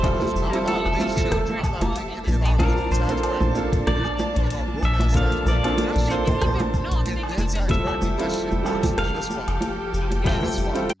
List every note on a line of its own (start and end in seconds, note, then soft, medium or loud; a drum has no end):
0.00 0.16 F1 medium
0.00 2.23 F3 medium
0.00 0.03 G3 medium
0.00 0.49 G3 loud
0.00 0.03 C4 medium
0.00 0.49 C4 medium
0.00 0.04 E4 medium
0.00 0.49 E4 medium
0.00 0.04 F4 medium
0.00 2.23 G4 medium
0.00 0.05 A4 medium
0.00 0.71 C5 medium
0.00 2.23 E5 medium
0.00 2.23 A5 medium
0.00 kick loud
0.00 closed hi-hat medium
0.00 cabasa soft
0.00 low woodblock medium
0.04 0.50 F4 medium
0.04 0.50 A4 loud
0.22 high bongo medium
0.22 cabasa soft
0.35 0.50 F1 loud
0.35 cabasa medium
0.52 0.63 G3 medium
0.52 0.64 C4 medium
0.52 0.64 E4 medium
0.52 0.64 F4 medium
0.52 0.64 A4 loud
0.52 closed hi-hat soft
0.52 cabasa soft
0.68 0.98 A4 medium
0.68 closed hi-hat medium
0.68 high bongo medium
0.68 cabasa soft
0.85 0.97 F1 medium
0.85 cabasa soft
0.85 low woodblock medium
0.97 2.24 G3 medium
0.97 2.25 C4 medium
0.97 2.25 E4 medium
0.97 2.26 F4 medium
0.97 1.60 A4 medium
0.97 high bongo medium
0.97 cabasa medium
1.02 2.27 A4 medium
1.17 kick loud
1.17 closed hi-hat soft
1.17 cabasa soft
1.31 1.46 F1 loud
1.31 kick medium
1.31 cross-stick medium
1.31 closed hi-hat medium
1.31 cabasa soft
1.50 high bongo medium
1.50 cabasa soft
1.63 kick loud
1.63 cabasa medium
1.63 low woodblock medium
1.81 1.93 F1 loud
1.81 closed hi-hat soft
1.81 high bongo medium
1.81 cabasa soft
1.96 closed hi-hat medium
1.96 cabasa soft
2.27 2.72 A#1 medium
2.27 7.66 A#3 medium
2.27 7.66 D4 medium
2.27 7.66 A5 medium
2.27 high bongo medium
2.27 cabasa medium
2.46 closed hi-hat soft
2.46 cabasa soft
2.46 low woodblock medium
2.58 3.04 A#3 loud
2.58 3.04 C4 medium
2.58 3.05 D4 medium
2.58 3.05 F4 medium
2.58 2.91 A#4 medium
2.58 3.05 A5 loud
2.58 kick loud
2.58 closed hi-hat soft
2.58 high bongo medium
2.58 cabasa soft
2.77 cabasa soft
2.91 3.06 A#1 medium
2.91 3.51 C5 loud
2.91 cabasa medium
3.08 3.19 A#3 medium
3.08 3.19 C4 medium
3.08 3.19 D4 medium
3.08 3.20 F4 medium
3.08 3.20 A4 medium
3.08 closed hi-hat soft
3.08 high bongo medium
3.08 cabasa soft
3.23 closed hi-hat soft
3.23 cabasa soft
3.23 low woodblock medium
3.40 3.52 A#1 medium
3.40 high bongo medium
3.40 cabasa soft
3.52 5.10 A#3 medium
3.52 5.11 C4 medium
3.52 5.11 D4 medium
3.52 5.12 F4 medium
3.52 cabasa medium
3.58 5.12 A4 medium
3.73 kick loud
3.73 closed hi-hat soft
3.73 cabasa soft
3.87 4.01 A#1 medium
3.87 4.47 D5 loud
3.87 cross-stick medium
3.87 closed hi-hat medium
3.87 high bongo soft
3.87 cabasa soft
4.05 cabasa soft
4.05 low woodblock medium
4.19 high bongo medium
4.19 cabasa medium
4.36 4.48 A#1 loud
4.36 closed hi-hat soft
4.36 cabasa soft
4.50 closed hi-hat medium
4.50 cabasa soft
4.68 high bongo soft
4.82 5.27 A#1 medium
4.82 5.16 E5 medium
4.82 cabasa medium
4.82 low woodblock medium
4.99 closed hi-hat soft
4.99 high bongo medium
4.99 cabasa soft
5.12 5.59 A#3 loud
5.12 5.59 C4 medium
5.12 5.60 D4 medium
5.12 5.60 F4 medium
5.12 5.60 A4 loud
5.12 kick loud
5.12 closed hi-hat medium
5.12 cabasa soft
5.17 5.48 F5 loud
5.32 closed hi-hat soft
5.32 cabasa soft
5.46 5.61 A#1 medium
5.46 6.07 D5 loud
5.46 high bongo medium
5.46 cabasa medium
5.62 5.74 A#3 medium
5.62 5.74 C4 medium
5.62 5.74 D4 medium
5.62 5.75 F4 medium
5.62 5.75 A4 medium
5.62 closed hi-hat soft
5.62 cabasa soft
5.62 low woodblock medium
5.78 closed hi-hat medium
5.78 high bongo medium
5.78 cabasa soft
5.96 6.08 A#1 medium
5.96 closed hi-hat soft
5.96 cabasa soft
6.07 7.65 A#3 medium
6.07 7.66 C4 medium
6.07 7.66 D4 medium
6.07 7.67 F4 medium
6.07 cabasa medium
6.11 7.67 A4 medium
6.11 7.34 C5 medium
6.27 kick loud
6.27 closed hi-hat soft
6.27 high bongo medium
6.27 cabasa soft
6.42 6.57 A#1 medium
6.42 kick medium
6.42 cross-stick medium
6.42 closed hi-hat medium
6.42 cabasa soft
6.42 low woodblock medium
6.60 closed hi-hat soft
6.60 high bongo medium
6.60 cabasa soft
6.74 kick loud
6.74 cabasa medium
6.91 7.03 A#1 loud
6.91 closed hi-hat soft
6.91 cabasa soft
7.06 closed hi-hat medium
7.06 high bongo soft
7.06 cabasa soft
7.23 low woodblock medium
7.38 7.82 F1 medium
7.38 high bongo medium
7.38 cabasa medium
7.55 closed hi-hat soft
7.55 cabasa soft
7.68 10.93 F3 medium
7.68 8.14 G3 loud
7.68 8.15 C4 medium
7.68 8.15 E4 medium
7.68 8.15 F4 medium
7.68 10.93 G4 medium
7.68 10.93 A4 medium
7.68 8.16 A4 loud
7.68 8.98 E5 medium
7.68 10.93 G5 medium
7.68 kick loud
7.68 closed hi-hat medium
7.68 high bongo medium
7.68 cabasa soft
7.87 cabasa soft
7.87 low woodblock medium
8.01 8.16 F1 loud
8.01 high bongo medium
8.01 cabasa medium
8.18 8.29 G3 medium
8.18 8.29 C4 medium
8.18 8.30 E4 medium
8.18 8.30 F4 medium
8.18 8.30 A4 medium
8.18 closed hi-hat soft
8.18 cabasa soft
8.34 closed hi-hat medium
8.34 cabasa soft
8.51 8.63 F1 medium
8.51 high bongo medium
8.51 cabasa soft
8.63 10.20 G3 medium
8.63 10.21 C4 medium
8.63 10.22 F4 medium
8.63 10.21 G4 medium
8.63 cabasa medium
8.63 low woodblock medium
8.68 10.23 A4 medium
8.83 kick loud
8.83 closed hi-hat soft
8.83 high bongo medium
8.83 cabasa soft
8.98 9.12 F1 medium
8.98 10.22 F5 medium
8.98 cross-stick medium
8.98 closed hi-hat medium
8.98 cabasa soft
9.16 cabasa soft
9.30 high bongo soft
9.30 cabasa medium
9.48 9.59 F1 loud
9.48 closed hi-hat soft
9.48 cabasa soft
9.48 low woodblock medium
9.61 closed hi-hat medium
9.61 high bongo medium
9.61 cabasa soft
9.93 10.38 F1 medium
9.93 cabasa medium
10.11 closed hi-hat soft
10.11 high bongo medium
10.11 cabasa soft
10.24 10.70 G3 medium
10.24 10.70 C4 medium
10.24 10.71 E4 medium
10.24 10.71 F4 medium
10.24 10.71 A4 loud
10.24 10.89 G5 loud
10.24 kick loud
10.24 closed hi-hat medium
10.24 cabasa soft
10.24 low woodblock medium
10.43 high bongo medium
10.43 cabasa soft
10.57 10.72 F1 loud
10.57 cabasa medium
10.73 10.84 G3 medium
10.73 10.85 C4 medium
10.73 10.85 E4 medium
10.73 10.85 F4 medium
10.73 10.86 A4 medium
10.73 closed hi-hat soft
10.73 cabasa soft
10.89 10.93 G5 loud
10.89 closed hi-hat medium
10.89 high bongo medium
10.89 cabasa soft